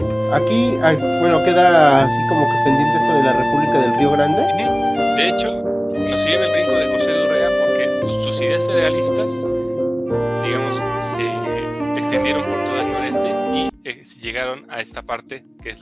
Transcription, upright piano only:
0.01 A2
0.34 F4 C5
0.68 C4 F4 C5
1.01 C4 F4 C5
1.35 F4 C5
1.68 C4 F4 C5
2.00 A#2
2.34 F4 D5
2.67 A#3 F4 D5
3.00 A#3 F4 D5
3.33 F4 D5
3.67 A#3 F4 D5
4.00 G2
4.32 G4 D5
4.65 A#3 G4 D5
4.98 A#3 G4 D5
5.30 G4 D5
5.64 A#3 G4 D5
5.97 G2
6.32 G4 C5
6.66 C4 G4 C5
7.00 C4 G4 C5
7.34 G4 C5
7.67 C4 G4 C5
8.02 A2
8.37 F4 C5
8.73 C4 F4 C5
9.06 C4 F4 C5
9.43 F4 C5
9.77 C4 F4 C5
10.10 A#2 A#4
10.45 F4
10.78 G4
11.12 F4
11.47 A#4
11.80 D4
12.13 G2 C5
12.46 G4
12.81 A4
13.14 G4 D5
13.47 A#4

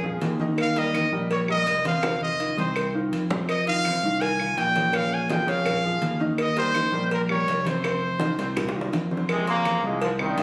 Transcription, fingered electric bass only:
Already playing: F2
0.22 D#2
1.12 A#1
1.66 F1
2.57 C2
3.12 F2
4.03 C2
4.57 A#1
5.47 F2
6.01 D#2
6.92 A#1
7.47 F1
8.38 C2
8.92 F2
9.83 C2
10.37 A#1

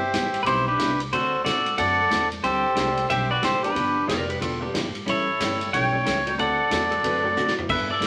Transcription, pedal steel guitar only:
Already playing: G4 E5
0.43 B4
0.47 E4 C5
0.68 D4 B4
1.13 F#4 C5
1.45 F#4 D5
1.78 A4 F#5
2.44 G4 C5
3.10 G4 E5
3.31 F#4 D5
3.44 G4 C5
3.65 D4 B4
5.09 E4 C#5
5.73 C#5 G5
6.40 A4 F#5
7.70 E5
7.91 D5

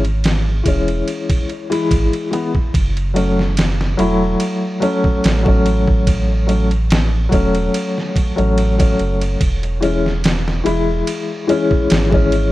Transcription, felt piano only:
0.64 E3 G#3
0.68 C#4
1.70 E3 G#3 E4
2.31 E3 G#3 B3
3.14 F#3 A3 C#4
3.97 F#3 A3 E4
4.80 F#3 A3 C#4
5.43 F#3 A3
5.48 C#4
6.47 F#3 A3 C#4
7.29 F#3 A3
7.33 C#4
8.36 F#3 A3 C#4
8.78 F#3 A3 C#4
9.81 E3 G#3 C#4
10.64 E3 G#3 E4
11.47 E3 G#3 C#4
12.10 E3 G#3
12.14 C#4

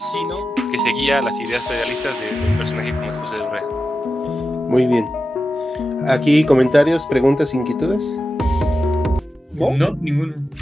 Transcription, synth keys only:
Already playing: G#5 B5
0.14 G#4
0.57 B3
0.79 G#3
1.22 G#5
1.66 D#5
1.87 F#4
2.31 A#3
2.53 D#3
2.96 D#5
3.18 B5
3.40 E5
3.61 G#4
4.05 B3
4.27 E3
4.70 E5
4.92 A#5
5.14 D#5
5.35 F#4
5.79 A#3
6.01 D#3
6.44 D#5
6.66 B5
6.88 G#5
7.09 G#4
7.53 B3
7.75 G#3
8.18 G#5
8.40 A#5
8.61 D#5
8.83 F#4

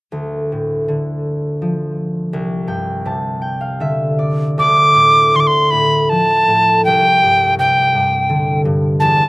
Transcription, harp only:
0.12 D2
0.52 A2
0.88 D3
1.62 F3
2.33 C2
2.67 G2 G5
3.05 C3 A5
3.42 G5
3.61 F5
3.80 D3 E5
4.19 D5
4.58 D2
4.95 A2
5.34 D3
5.72 A2
6.11 F3
6.47 A2
6.87 C2
7.23 G2
7.59 C3
7.95 G2
8.29 D3
8.65 G2
9.01 E2

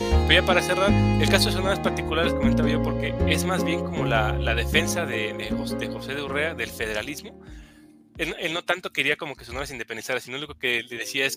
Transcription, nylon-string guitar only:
Already playing: C4 F4 A#4
0.11 D#3
0.49 C4 F4 A#4
0.88 G#3 C4 F4 A#4
1.27 C4 F4 A#4
1.65 D#3
1.84 C4 F4 A#4
2.23 C#4 G#4 C5
2.42 A#3
2.63 C#4 G#4 C5
3.19 F3 C#4 G#4 C5
3.58 C#4 G#4 C5
3.96 C#4 F4 G#4 C5
4.15 F4 G#4 C5
4.73 G#3 F4 G#4 C5
5.12 F4 G#4 C5
5.50 A#3 C#4 G#4 C5
5.69 C#4 G#4 C5
6.27 F3 C#4 G#4 C5
6.66 C#4 G#4 C5
7.04 D#3 G3 C#4 F4
7.24 G3 C#4 F4
7.82 A#2 G3 C#4 F4
8.20 G3 C#4 F4

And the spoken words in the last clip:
Pero ya para cerrar, el caso de Sonoras Particulares comentaba yo porque es más bien como la, defensa de, de, José de Urrea del federalismo. Él, no tanto quería como que Sonora se independizara, sino lo que le decía es